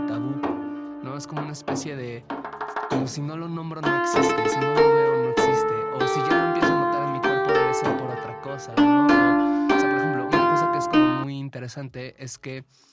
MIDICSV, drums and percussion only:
0, 0, Header, 1, 4, 480
1, 0, Start_track
1, 0, Key_signature, -1, "minor"
1, 0, Tempo, 617920
1, 335, Time_signature, 4, 2, 24, 8
1, 8729, End_track
2, 0, Start_track
2, 0, Title_t, "Darbuka"
2, 334, Note_on_c, 9, 64, 79
2, 412, Note_off_c, 9, 64, 0
2, 461, Note_on_c, 9, 62, 25
2, 539, Note_off_c, 9, 62, 0
2, 821, Note_on_c, 9, 62, 25
2, 899, Note_off_c, 9, 62, 0
2, 1064, Note_on_c, 9, 63, 60
2, 1142, Note_off_c, 9, 63, 0
2, 1306, Note_on_c, 9, 64, 76
2, 1384, Note_off_c, 9, 64, 0
2, 1666, Note_on_c, 9, 62, 24
2, 1743, Note_off_c, 9, 62, 0
2, 1786, Note_on_c, 9, 63, 49
2, 1846, Note_on_c, 9, 62, 50
2, 1864, Note_off_c, 9, 63, 0
2, 1900, Note_on_c, 9, 63, 58
2, 1923, Note_off_c, 9, 62, 0
2, 1963, Note_on_c, 9, 62, 63
2, 1977, Note_off_c, 9, 63, 0
2, 2025, Note_on_c, 9, 63, 70
2, 2041, Note_off_c, 9, 62, 0
2, 2084, Note_on_c, 9, 62, 73
2, 2103, Note_off_c, 9, 63, 0
2, 2147, Note_on_c, 9, 63, 80
2, 2162, Note_off_c, 9, 62, 0
2, 2198, Note_on_c, 9, 62, 85
2, 2225, Note_off_c, 9, 63, 0
2, 2263, Note_on_c, 9, 64, 78
2, 2276, Note_off_c, 9, 62, 0
2, 2341, Note_off_c, 9, 64, 0
2, 2385, Note_on_c, 9, 62, 26
2, 2463, Note_off_c, 9, 62, 0
2, 2506, Note_on_c, 9, 62, 24
2, 2584, Note_off_c, 9, 62, 0
2, 2743, Note_on_c, 9, 62, 28
2, 2821, Note_off_c, 9, 62, 0
2, 2978, Note_on_c, 9, 63, 68
2, 3056, Note_off_c, 9, 63, 0
2, 3216, Note_on_c, 9, 64, 89
2, 3293, Note_off_c, 9, 64, 0
2, 3698, Note_on_c, 9, 63, 69
2, 3776, Note_off_c, 9, 63, 0
2, 4178, Note_on_c, 9, 64, 90
2, 4255, Note_off_c, 9, 64, 0
2, 4302, Note_on_c, 9, 62, 27
2, 4380, Note_off_c, 9, 62, 0
2, 4420, Note_on_c, 9, 62, 28
2, 4497, Note_off_c, 9, 62, 0
2, 4661, Note_on_c, 9, 62, 28
2, 4738, Note_off_c, 9, 62, 0
2, 5144, Note_on_c, 9, 64, 88
2, 5222, Note_off_c, 9, 64, 0
2, 5621, Note_on_c, 9, 63, 69
2, 5698, Note_off_c, 9, 63, 0
2, 6102, Note_on_c, 9, 64, 89
2, 6179, Note_off_c, 9, 64, 0
2, 6217, Note_on_c, 9, 62, 27
2, 6294, Note_off_c, 9, 62, 0
2, 6337, Note_on_c, 9, 62, 27
2, 6415, Note_off_c, 9, 62, 0
2, 6583, Note_on_c, 9, 62, 27
2, 6660, Note_off_c, 9, 62, 0
2, 6819, Note_on_c, 9, 63, 68
2, 6897, Note_off_c, 9, 63, 0
2, 7068, Note_on_c, 9, 64, 84
2, 7145, Note_off_c, 9, 64, 0
2, 7547, Note_on_c, 9, 63, 62
2, 7625, Note_off_c, 9, 63, 0
2, 8026, Note_on_c, 9, 64, 86
2, 8104, Note_off_c, 9, 64, 0
2, 8267, Note_on_c, 9, 62, 27
2, 8345, Note_off_c, 9, 62, 0
2, 8729, End_track
3, 0, Start_track
3, 0, Title_t, "Frame drum"
3, 339, Note_on_c, 9, 64, 75
3, 416, Note_off_c, 9, 64, 0
3, 1062, Note_on_c, 9, 64, 58
3, 1140, Note_off_c, 9, 64, 0
3, 1304, Note_on_c, 9, 64, 80
3, 1382, Note_off_c, 9, 64, 0
3, 1787, Note_on_c, 9, 64, 60
3, 1865, Note_off_c, 9, 64, 0
3, 2266, Note_on_c, 9, 64, 86
3, 2344, Note_off_c, 9, 64, 0
3, 2993, Note_on_c, 9, 64, 70
3, 3070, Note_off_c, 9, 64, 0
3, 3230, Note_on_c, 9, 64, 89
3, 3307, Note_off_c, 9, 64, 0
3, 3708, Note_on_c, 9, 64, 73
3, 3785, Note_off_c, 9, 64, 0
3, 4190, Note_on_c, 9, 64, 80
3, 4268, Note_off_c, 9, 64, 0
3, 4908, Note_on_c, 9, 64, 66
3, 4986, Note_off_c, 9, 64, 0
3, 5145, Note_on_c, 9, 64, 87
3, 5223, Note_off_c, 9, 64, 0
3, 5620, Note_on_c, 9, 64, 64
3, 5698, Note_off_c, 9, 64, 0
3, 6101, Note_on_c, 9, 64, 89
3, 6179, Note_off_c, 9, 64, 0
3, 6823, Note_on_c, 9, 64, 67
3, 6900, Note_off_c, 9, 64, 0
3, 7065, Note_on_c, 9, 64, 80
3, 7143, Note_off_c, 9, 64, 0
3, 7543, Note_on_c, 9, 64, 73
3, 7621, Note_off_c, 9, 64, 0
3, 8023, Note_on_c, 9, 64, 75
3, 8100, Note_off_c, 9, 64, 0
3, 8729, End_track
4, 0, Start_track
4, 0, Title_t, "Riq"
4, 2259, Note_on_c, 9, 54, 67
4, 2337, Note_off_c, 9, 54, 0
4, 2975, Note_on_c, 9, 54, 48
4, 3053, Note_off_c, 9, 54, 0
4, 3208, Note_on_c, 9, 54, 60
4, 3286, Note_off_c, 9, 54, 0
4, 3575, Note_on_c, 9, 54, 19
4, 3653, Note_off_c, 9, 54, 0
4, 3690, Note_on_c, 9, 54, 45
4, 3768, Note_off_c, 9, 54, 0
4, 3926, Note_on_c, 9, 54, 19
4, 4003, Note_off_c, 9, 54, 0
4, 4169, Note_on_c, 9, 54, 60
4, 4247, Note_off_c, 9, 54, 0
4, 4894, Note_on_c, 9, 54, 44
4, 4972, Note_off_c, 9, 54, 0
4, 5132, Note_on_c, 9, 54, 60
4, 5210, Note_off_c, 9, 54, 0
4, 5492, Note_on_c, 9, 54, 20
4, 5570, Note_off_c, 9, 54, 0
4, 5613, Note_on_c, 9, 54, 41
4, 5691, Note_off_c, 9, 54, 0
4, 5854, Note_on_c, 9, 54, 19
4, 5931, Note_off_c, 9, 54, 0
4, 6091, Note_on_c, 9, 54, 63
4, 6169, Note_off_c, 9, 54, 0
4, 6816, Note_on_c, 9, 54, 44
4, 6894, Note_off_c, 9, 54, 0
4, 7057, Note_on_c, 9, 54, 60
4, 7135, Note_off_c, 9, 54, 0
4, 7423, Note_on_c, 9, 54, 16
4, 7501, Note_off_c, 9, 54, 0
4, 7536, Note_on_c, 9, 54, 43
4, 7614, Note_off_c, 9, 54, 0
4, 7781, Note_on_c, 9, 54, 17
4, 7859, Note_off_c, 9, 54, 0
4, 8015, Note_on_c, 9, 54, 65
4, 8093, Note_off_c, 9, 54, 0
4, 8250, Note_on_c, 9, 54, 18
4, 8327, Note_off_c, 9, 54, 0
4, 8492, Note_on_c, 9, 54, 17
4, 8569, Note_off_c, 9, 54, 0
4, 8729, End_track
0, 0, End_of_file